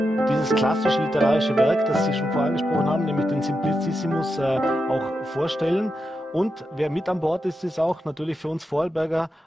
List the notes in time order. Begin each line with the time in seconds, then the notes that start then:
Already playing: A3 C5
0.18 C4
0.51 A3 A4
0.85 G4 C5
1.21 A3 D5
1.57 A4 E5
1.94 G3 B4
2.34 B3
2.74 G3
3.17 D4
3.63 G3
4.11 G4
4.57 C4
4.63 E4 C5
4.68 G4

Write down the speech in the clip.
dieses klassische literarische Werk, das Sie schon vorher angesprochen haben, nämlich den Simplicissimus, äh, auch vorstellen. Und wer mit an Bord ist, ist auch natürlich für uns Vorarlberger